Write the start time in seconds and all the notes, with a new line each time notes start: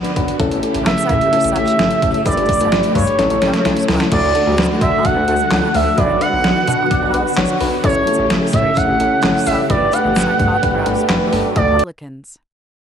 Already playing: D3 B3 D4 F#4 B4
0.04 closed hi-hat
0.16 B1 D4 F#4 B4, kick, closed hi-hat
0.28 closed hi-hat
0.40 A1 C#3 A3 C#4 E4 G4 A4, kick, closed hi-hat
0.51 A1, closed hi-hat
0.63 C#4 E4 A4, closed hi-hat
0.74 A1, closed hi-hat
0.86 A1 C#4 E4 A4 E5, snare, closed hi-hat
0.98 closed hi-hat
1.09 A2 C#4 E4 A4 E5, kick, closed hi-hat
1.21 closed hi-hat
1.33 C#4 E4 A4, closed hi-hat
1.44 A1, closed hi-hat
1.56 A1 C#4 E4 G4 E5, closed hi-hat
1.68 closed hi-hat
1.79 G1 C#4 E4 A4, snare, closed hi-hat
1.91 closed hi-hat
2.02 A1 C#4 E4 A4, kick, closed hi-hat
2.14 closed hi-hat
2.26 G1 B2 D4 G4 B4 D5, kick, closed hi-hat
2.37 G1, closed hi-hat
2.49 D4 G4 B4, kick, closed hi-hat
2.61 G1, closed hi-hat
2.72 G1 D4 G4 B4, snare, closed hi-hat
2.84 closed hi-hat
2.95 G2 D4 G4 B4 C#5, kick, closed hi-hat
3.07 closed hi-hat
3.19 A1 C#3 C#4 E4 A4, snare, closed hi-hat
3.30 A1, closed hi-hat
3.42 A1 C#4 E4 A4, snare, closed hi-hat
3.54 snare, closed hi-hat
3.65 B1 C#4 E4 A4, snare, closed hi-hat
3.77 closed hi-hat
3.88 C#2 C#4 E4 A4, snare, open hi-hat
4.00 snare, closed hi-hat
4.12 D2 D3 A3 D4 F#4 A4 D5, kick, closed hi-hat, crash
4.23 D2
4.35 D4 F#4 A4, closed hi-hat
4.47 D2
4.58 D2 D4 F#4 B4, snare, closed hi-hat
4.81 D3 D4 F#4 A4 E5, kick, closed hi-hat
5.05 D4 F#4 A4 F#5, kick, closed hi-hat
5.16 D2
5.28 D2 D4 F#4 A4, closed hi-hat
5.51 C#2 D4 F#4 A4, snare, clap, closed hi-hat
5.74 D2 D4 F#4 A4 E5, open hi-hat
5.98 B1 B3 D4 F#4 B4 D5, kick, closed hi-hat
6.09 B1
6.21 D4 F#4 B4 F#5, closed hi-hat
6.33 B1
6.44 B1 D4 F#4 B4, snare, closed hi-hat
6.67 B2 D4 F#4 B4, closed hi-hat
6.91 D4 F#4 D5, kick, closed hi-hat
7.02 B1
7.14 B1 D4 F#4 B4, closed hi-hat
7.37 A1 D4 F#4 C#5, snare, clap, closed hi-hat
7.61 B1 D4 F#4 B4, open hi-hat
7.84 A1 C#3 A3 C#4 E4 G4 A4 C#5, kick, closed hi-hat
7.95 A1
8.07 C#4 E4 A4, closed hi-hat
8.19 A1
8.30 A1 C#4 E4 A4, snare, closed hi-hat
8.53 A2 C#4 E4 A4 E5, kick, closed hi-hat
8.77 C#4 E4 A4 F#5, kick, closed hi-hat
8.88 A1
9.00 A1 C#4 E4 A4, closed hi-hat
9.23 G1 C#4 E4 A4, snare, clap, closed hi-hat
9.46 A1 C#4 E4 A4 E5, open hi-hat
9.70 G1 B2 D4 G4 B4 D5, kick, closed hi-hat
9.81 G1
9.93 D4 G4 B4 F#5, closed hi-hat
10.05 G1
10.16 G1 D4 G4 B4, snare, closed hi-hat
10.39 G2 D4 G4 B4, kick, closed hi-hat
10.63 D4 G4 B4, kick, closed hi-hat
10.74 G1
10.86 G1 D4 G4 B4, closed hi-hat
11.09 F#1 D4 G4 B4, snare, clap, closed hi-hat
11.33 G1 D4 G4 A4, open hi-hat
11.56 D2 D3 D4 F#4 A4 D5, kick, closed hi-hat
11.68 D2
11.79 D4 F#4 A4, closed hi-hat